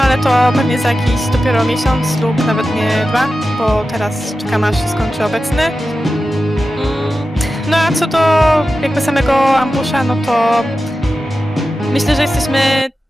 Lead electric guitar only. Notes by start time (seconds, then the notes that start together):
0.05 D#5
0.33 F#5
0.46 D#5
0.58 B4
2.40 D#5
2.53 C#5
2.67 B4
2.81 C#5
2.95 F#5
3.06 D#5
3.18 C#5
3.31 D#5
3.44 D#5
4.45 G#3
4.73 F4
5.11 D#4
5.26 C#4
5.52 B3
5.80 A#3
6.05 G#3
8.14 G#3
8.41 F4
8.79 D#4
8.92 C#4
9.19 B3
9.45 C#4
9.71 D#4
10.41 C#4
11.80 G#3
12.06 F4
12.45 D#4
12.58 C#4